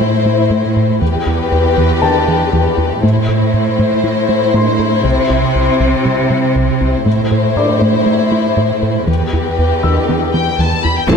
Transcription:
Already playing: cello section A2, violin section E4 C5, felt piano G5
0.01 analog synth bass A3, synth arpeggio sound E4
0.26 analog synth bass A3, synth arpeggio sound E4
0.50 analog synth bass A2, synth arpeggio sound A3
0.76 analog synth bass A2, synth arpeggio sound A4
1.01 cello section E2, analog synth bass E2, synth arpeggio sound E3, violin section G4 B4
1.26 analog synth bass E2, synth arpeggio sound E4
1.52 analog synth bass E2
1.77 analog synth bass E2, synth arpeggio sound E3
2.02 analog synth bass E3, synth arpeggio sound B3, felt piano A5
2.28 analog synth bass E3, synth arpeggio sound B3
2.53 analog synth bass E2, synth arpeggio sound E3
2.78 analog synth bass E2, synth arpeggio sound E4
3.03 cello section A2, analog synth bass A2, synth arpeggio sound A3, violin section E4 C5
3.29 analog synth bass A2, synth arpeggio sound A4
3.54 analog synth bass A2
3.79 analog synth bass A2, synth arpeggio sound A3
4.04 analog synth bass A3, synth arpeggio sound E4
4.29 analog synth bass A3, synth arpeggio sound E4
4.54 analog synth bass A2, synth arpeggio sound A3, felt piano C6
4.79 analog synth bass A2, synth arpeggio sound A4
5.03 analog synth bass C2, cello section C3, synth arpeggio sound C3
5.30 analog synth bass C2, synth arpeggio sound C4
5.55 analog synth bass C2
5.80 analog synth bass C2, synth arpeggio sound C3
6.05 analog synth bass C3, synth arpeggio sound G3
6.30 analog synth bass C3, synth arpeggio sound G3
6.56 analog synth bass C2, synth arpeggio sound C3
6.81 analog synth bass C2, synth arpeggio sound C4
7.06 analog synth bass A2, cello section A2, synth arpeggio sound A3, violin section E4 C5
7.31 analog synth bass A2, synth arpeggio sound A4
7.56 analog synth bass A2, felt piano D5 D6
7.82 analog synth bass A2, synth arpeggio sound A3
8.06 analog synth bass A3, synth arpeggio sound E4
8.32 analog synth bass A3, synth arpeggio sound E4
8.57 analog synth bass A2, synth arpeggio sound A3
8.83 analog synth bass A2, synth arpeggio sound A4
9.07 analog synth bass E2, cello section E2, synth arpeggio sound E3, violin section G4 B4
9.33 analog synth bass E2, synth arpeggio sound E4
9.58 analog synth bass E2
9.83 analog synth bass E2, synth arpeggio sound E3, felt piano E6
10.09 analog synth bass E3, synth arpeggio sound B3
10.33 analog synth bass E3, synth arpeggio sound B3, violin section G5
10.59 analog synth bass E2, synth arpeggio sound E3, violin section A5
10.84 analog synth bass E2, synth arpeggio sound E4, violin section B5
10.97 violin section G5
11.09 double bass section A1, tuba A1, analog synth bass A2, trombone section E3 A3, viola section E3 C4, synth arpeggio sound A3, french horn section C4 E4, violin section E4 C5 A5, taiko, impact

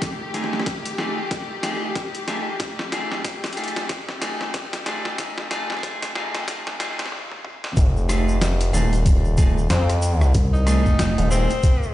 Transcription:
Already playing: string section F2 D#3 A3 G4
0.02 kick, snare, closed hi-hat
0.34 clean electric guitar A3 D#4 F4 G#4, snare, closed hi-hat
0.44 snare
0.53 snare
0.60 snare
0.66 kick, snare, closed hi-hat
0.85 closed hi-hat
0.98 clean electric guitar A3 D#4 F4 G#4, snare
1.31 kick, snare, closed hi-hat
1.63 clean electric guitar A3 D#4 F4 G#4, snare, closed hi-hat
1.95 kick, snare, closed hi-hat
2.15 closed hi-hat
2.28 clean electric guitar A3 D#4 F4 G#4, snare, closed hi-hat
2.60 kick, snare, closed hi-hat
2.79 snare
2.92 clean electric guitar A3 D#4 F4 G#4, snare, closed hi-hat
3.12 snare
3.24 kick, snare, closed hi-hat
3.44 snare, closed hi-hat
3.46 closed hi-hat
3.53 closed hi-hat
3.57 clean electric guitar A3 D#4 F4 G#4, closed hi-hat
3.64 closed hi-hat
3.68 closed hi-hat
3.76 snare, closed hi-hat
3.89 kick, snare, closed hi-hat
4.09 snare
4.21 clean electric guitar A3 D#4 F4 G#4, snare, closed hi-hat
4.41 snare
4.54 kick, snare, closed hi-hat
4.73 snare, closed hi-hat
4.86 clean electric guitar A3 D#4 F4 G#4, snare, closed hi-hat
5.05 snare
5.18 clean electric guitar A3 D#4 F4 G#4, kick, snare, closed hi-hat
5.38 snare
5.50 clean electric guitar A3 D#4 F4 G#4, snare, closed hi-hat
5.70 snare
5.72 snare
5.77 snare
5.79 snare
5.81 clean electric guitar A3 D#4, kick, snare
5.83 clean electric guitar F4 G#4, snare, closed hi-hat
6.02 snare, closed hi-hat
6.15 clean electric guitar A3 D#4 F4 G#4, snare
6.35 snare, closed hi-hat
6.47 clean electric guitar A3 D#4 F4 G#4, kick, snare, closed hi-hat
6.67 snare
6.79 clean electric guitar A3 D#4 F4 G#4, snare, closed hi-hat
6.99 snare, closed hi-hat
7.06 snare
7.12 high tom
7.31 high tom
7.45 mid tom
7.64 snare
7.77 analog synth bass F1, kick, closed hi-hat, shaker
7.97 shaker
8.09 clean electric guitar A3 D#4 F4 G#4, cross-stick, closed hi-hat, shaker
8.29 shaker
8.41 snare, closed hi-hat, shaker
8.60 closed hi-hat, shaker
8.73 analog synth bass D#1, clean electric guitar A3 D#4 F4 G#4, shaker
8.93 closed hi-hat, shaker
9.06 kick, closed hi-hat, shaker
9.25 shaker
9.38 clean electric guitar A3 D#4 F4 G#4, kick, closed hi-hat, shaker
9.58 shaker
9.70 analog synth bass F2, tenor saxophone C4, snare, closed hi-hat, shaker
9.90 cross-stick, closed hi-hat, shaker
10.02 closed hi-hat, shaker
10.21 cross-stick, shaker
10.35 fingered electric bass C2, kick, closed hi-hat, shaker
10.53 tenor saxophone D#4, shaker
10.67 clean electric guitar A3 D#4 F4 G#4, cross-stick, closed hi-hat, shaker
10.86 fingered electric bass F1, kick, shaker
10.99 snare, closed hi-hat, shaker
11.18 analog synth bass D#1, closed hi-hat, shaker
11.30 clean electric guitar A3 D#4 F4 G#4, tenor saxophone C4, shaker
11.50 closed hi-hat, shaker
11.63 kick, closed hi-hat, shaker
11.83 shaker

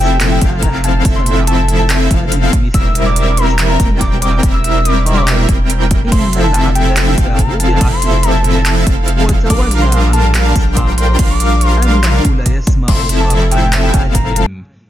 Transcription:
Already playing: sub bass F1, analog polysynth F3 C4 E4 A4 E5
0.00 soft synth lead G5
0.20 clap, closed hi-hat
0.32 soft synth lead G5
0.41 sub bass F1, analog polysynth F3 C4 E4 A4 F5, kick, closed hi-hat
0.63 soft synth lead A#5, kick, closed hi-hat
0.84 soft synth lead A5, closed hi-hat
1.05 sub bass F1, analog polysynth F3 C4 E4 A4 E5, kick, closed hi-hat
1.16 soft synth lead C6
1.26 closed hi-hat
1.47 soft synth lead A5, closed hi-hat
1.68 closed hi-hat
1.79 soft synth lead A5
1.90 clap, closed hi-hat
2.11 sub bass F1, analog polysynth F3 C4 E4 A4 F5, kick, closed hi-hat
2.32 closed hi-hat
2.53 kick, closed hi-hat
2.74 sub bass E1, analog polysynth G3 C4 E4 A#4 E5, soft synth lead E6, kick, closed hi-hat
2.95 closed hi-hat
3.06 soft synth lead D6
3.16 closed hi-hat
3.37 soft synth lead A#5, closed hi-hat
3.59 clap, closed hi-hat
3.69 soft synth lead A#5
3.80 sub bass E1, analog polysynth G3 C4 E4 A#4 G5, kick, closed hi-hat
4.01 soft synth lead D6, kick, closed hi-hat
4.22 soft synth lead D6, closed hi-hat
4.43 sub bass E1, analog polysynth G3 C4 E4 A#4 E5, kick, closed hi-hat
4.54 soft synth lead E6
4.64 closed hi-hat
4.85 soft synth lead D6, closed hi-hat
5.06 closed hi-hat
5.17 soft synth lead D6
5.28 clap, closed hi-hat
5.49 sub bass E1, analog polysynth G3 C4 E4 A#4 G5, kick, closed hi-hat
5.70 closed hi-hat
5.91 kick, closed hi-hat
6.12 sub bass F1, analog polysynth F3 C4 E4 A4 E5, soft synth lead C6, kick, closed hi-hat, crash
6.33 closed hi-hat
6.44 soft synth lead A5
6.54 closed hi-hat
6.75 soft synth lead G5, closed hi-hat
6.96 clap, closed hi-hat
7.07 soft synth lead G5
7.18 sub bass F1, analog polysynth F3 C4 E4 A4 F5, kick, closed hi-hat
7.39 soft synth lead A#5, kick, closed hi-hat
7.60 soft synth lead A5, closed hi-hat
7.81 sub bass F1, analog polysynth F3 C4 E4 A4 E5, kick, closed hi-hat, crash
7.92 soft synth lead C6
8.02 closed hi-hat
8.23 soft synth lead A5, closed hi-hat
8.44 closed hi-hat
8.55 soft synth lead A5
8.65 clap, closed hi-hat
8.87 sub bass F1, analog polysynth F3 C4 E4 A4 F5, kick, closed hi-hat
9.08 closed hi-hat
9.29 kick, closed hi-hat
9.50 sub bass A#1, analog polysynth G3 D4 F4 A#4 F5, soft synth lead D6, kick, closed hi-hat, crash
9.71 closed hi-hat
9.82 soft synth lead C6
9.92 closed hi-hat
10.13 soft synth lead A5, closed hi-hat
10.34 clap, closed hi-hat
10.45 soft synth lead A5
10.56 sub bass A#1, analog polysynth G3 D4 F4 A#4 G5, kick, closed hi-hat
10.77 soft synth lead C6, kick, closed hi-hat
10.98 soft synth lead C6, closed hi-hat
11.19 sub bass A#1, analog polysynth G3 D4 F4 A#4 F5, kick, closed hi-hat, crash
11.30 soft synth lead D6
11.40 closed hi-hat
11.61 soft synth lead C6, closed hi-hat
11.82 closed hi-hat
11.93 soft synth lead C6
12.03 clap, closed hi-hat
12.25 kick, closed hi-hat
12.46 kick, closed hi-hat
12.67 kick, closed hi-hat
12.88 sub bass F1, analog polysynth F3 C4 E4 A4 E5, soft synth lead C6, kick, closed hi-hat, crash
13.09 closed hi-hat
13.20 soft synth lead A5
13.30 closed hi-hat
13.52 soft synth lead G5, closed hi-hat
13.73 clap, closed hi-hat
13.83 soft synth lead G5
13.94 sub bass F1, analog polysynth F3 C4 E4 A4 F5, kick, closed hi-hat
14.15 soft synth lead A#5, kick, closed hi-hat
14.36 soft synth lead A5, closed hi-hat

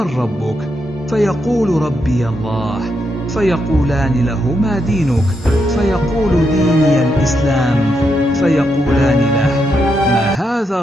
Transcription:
Already playing: double bass section D2, cello section D2, tuba D2, french horn section A3 F4, viola section F4, violin section A4 D5
2.01 double bass section A#1, tuba A#1, cello section A#2, french horn section C#4 F4, viola section F4, violin section A#4 C#5, taiko
3.31 taiko
3.74 taiko, cymbal swell
4.59 taiko high
4.88 taiko low-mid
5.17 taiko low
5.43 double bass section A#1, tuba A#1, cello section A#2, trombone section A#2, viola section C#3 C#4, french horn section A#3, flute section A#4, violin section A#4, taiko, sub drop
6.01 double bass section A#1, tuba A#1, viola section F3, taiko mid
6.29 double bass section A#1, tuba A#1, viola section C#3, trombone section D#3, cello section D#3, french horn section D#4, violin section D#5, flute section D#5, taiko
6.58 double bass section A#1, tuba A#1, viola section A#3
6.87 double bass section A#1, tuba A#1, viola section F3
7.14 double bass section F#1, tuba F#1, trombone section C#3, viola section C#3, cello section C#3, french horn section C#4, violin section C#5, flute section C#5, taiko
7.71 double bass section F#1, tuba F#1, viola section F#3, taiko mid
8.00 double bass section F#1, tuba F#1, viola section C#3, taiko
8.29 double bass section F#1, tuba F#1, viola section A3
8.58 double bass section F#1, tuba F#1, viola section F#3
8.83 double bass section C#2, tuba C#2, trombone section C#3, cello section C#3, viola section C#3 C#4, french horn section C#4, violin section C#5, flute section C#5, taiko
9.44 double bass section C#2, tuba C#2, viola section C#3, taiko mid
9.70 double bass section C#2, tuba C#2, viola section C#3, trombone section G3, cello section G3, french horn section G4, violin section G5, flute section G5, taiko
10.00 double bass section C#2, tuba C#2, viola section F3
10.27 double bass section C#2, tuba C#2, viola section C#3

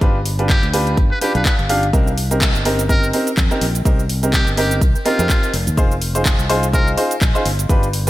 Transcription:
0.01 fingered electric bass G1, upright piano D4 F4 G4 B4, kick, closed hi-hat
0.26 open hi-hat
0.39 upright piano D4 F4 G4 B4, closed hi-hat
0.49 muted trumpet G4, kick, clap, closed hi-hat
0.63 fingered electric bass D2, closed hi-hat
0.73 upright piano D4 F4 G4 B4, open hi-hat
0.87 closed hi-hat
0.97 fingered electric bass G1, kick, closed hi-hat
1.11 muted trumpet B4
1.21 upright piano D4 F4 G4 B4, muted trumpet G4, open hi-hat
1.35 fingered electric bass B1, upright piano D4 F4 G4 F5, muted trumpet B4, closed hi-hat
1.45 muted trumpet B4, kick, clap, closed hi-hat
1.59 fingered electric bass G1, closed hi-hat
1.69 upright piano D4 F4 G4 F5, open hi-hat
1.83 closed hi-hat
1.93 fingered electric bass C2, upright piano C4 D#4 G4 A#4, kick, closed hi-hat, shaker
2.08 shaker
2.18 open hi-hat
2.31 upright piano C4 D#4 G4 A#4, closed hi-hat, shaker
2.41 kick, clap, closed hi-hat, shaker
2.55 fingered electric bass G1, closed hi-hat, shaker
2.65 upright piano C4 D#4 G4 A#4, open hi-hat
2.79 closed hi-hat, shaker
2.89 upright piano C4 D#4 G4 A#4, muted trumpet A#4, kick, closed hi-hat, shaker
3.03 shaker
3.13 upright piano C4 D#4 G4 A#4, open hi-hat
3.27 closed hi-hat, shaker
3.37 fingered electric bass F2, kick, clap, closed hi-hat, shaker
3.51 upright piano C4 D#4 G4 A#4, closed hi-hat, shaker
3.61 fingered electric bass A#1, open hi-hat
3.75 closed hi-hat, shaker
3.85 fingered electric bass C2, upright piano C4 D#4 G4 A#4, kick, closed hi-hat, shaker
3.99 shaker
4.09 open hi-hat
4.23 upright piano C4 D#4 G4 A#4, closed hi-hat, shaker
4.33 muted trumpet G4, kick, clap, closed hi-hat, shaker
4.47 fingered electric bass G1, closed hi-hat, shaker
4.57 upright piano C4 D#4 G4 A#4, muted trumpet G4, open hi-hat
4.71 closed hi-hat, shaker
4.81 fingered electric bass C2, kick, closed hi-hat, shaker
4.96 shaker
5.05 upright piano C4 D#4 G4 A#4, muted trumpet F4, open hi-hat
5.19 fingered electric bass F2, upright piano C4 D#4 G4 A#4, closed hi-hat, shaker
5.29 kick, clap, closed hi-hat, shaker
5.43 closed hi-hat, shaker
5.54 fingered electric bass F1, open hi-hat
5.67 fingered electric bass D#2, closed hi-hat, shaker
5.77 fingered electric bass F1, upright piano D#4 F4 G#4 C5, kick, closed hi-hat, shaker
5.92 shaker
6.02 open hi-hat
6.15 upright piano D#4 F4 G#4 C5, closed hi-hat, shaker
6.25 kick, clap, closed hi-hat, shaker
6.39 fingered electric bass C2, closed hi-hat, shaker
6.49 upright piano D#4 F4 G#4 C5, open hi-hat
6.63 closed hi-hat, shaker
6.73 upright piano D#4 F4 G#4 C5, muted trumpet A#4, kick, closed hi-hat, shaker
6.88 shaker
6.97 upright piano D#4 F4 G#4 C5, open hi-hat
7.11 closed hi-hat, shaker
7.21 fingered electric bass A#1, kick, clap, closed hi-hat, shaker
7.35 upright piano D#4 F4 G#4 C5, closed hi-hat, shaker
7.45 fingered electric bass G1, open hi-hat
7.59 closed hi-hat, shaker
7.69 fingered electric bass G1, upright piano D4 F4 G4 B4, kick, closed hi-hat, shaker
7.83 closed hi-hat, shaker
7.93 open hi-hat
8.07 upright piano F4

